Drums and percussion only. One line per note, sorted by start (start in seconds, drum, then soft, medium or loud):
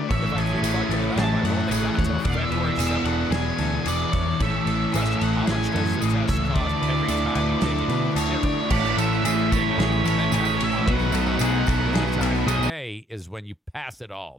0.10 kick loud
0.10 crash medium
0.38 crash medium
0.64 tambourine medium
0.64 crash medium
0.91 crash medium
1.17 snare loud
1.17 crash medium
1.45 crash medium
1.71 tambourine medium
1.71 crash medium
1.99 kick medium
1.99 snare soft
1.99 crash medium
2.25 kick loud
2.25 crash medium
2.52 crash medium
2.79 tambourine loud
2.79 crash medium
3.05 crash medium
3.32 snare loud
3.32 crash medium
3.58 crash medium
3.86 tambourine loud
3.86 crash medium
4.13 kick medium
4.13 snare soft
4.13 crash medium
4.40 kick loud
4.40 crash medium
4.67 crash medium
4.94 tambourine loud
4.94 crash medium
5.21 crash medium
5.47 snare loud
5.47 crash medium
5.76 crash medium
6.02 tambourine loud
6.02 crash medium
6.29 kick medium
6.29 crash medium
6.55 kick loud
6.55 crash medium
6.83 crash medium
7.08 tambourine medium
7.08 crash medium
7.35 crash medium
7.62 snare loud
7.62 crash medium
7.89 crash medium
8.16 tambourine medium
8.16 crash medium
8.43 kick medium
8.43 crash medium
8.70 kick loud
8.70 crash loud
8.86 tambourine soft
8.98 ride medium
8.98 tambourine medium
9.13 tambourine soft
9.25 ride loud
9.25 tambourine loud
9.52 kick medium
9.52 ride medium
9.52 tambourine medium
9.79 snare loud
9.79 ride medium
9.79 tambourine soft
9.92 tambourine soft
10.05 ride medium
10.05 tambourine medium
10.19 tambourine soft
10.32 ride loud
10.32 tambourine medium
10.45 tambourine medium
10.61 ride medium
10.71 tambourine soft
10.88 kick loud
10.88 ride loud
10.99 tambourine soft
11.12 ride medium
11.12 tambourine medium
11.27 tambourine soft
11.39 ride loud
11.39 tambourine loud
11.66 kick medium
11.66 ride medium
11.66 tambourine medium
11.93 snare loud
11.93 ride loud
11.93 tambourine soft
12.07 tambourine soft
12.21 ride medium
12.21 tambourine medium
12.35 tambourine soft
12.48 ride loud
12.48 tambourine medium
12.63 tambourine medium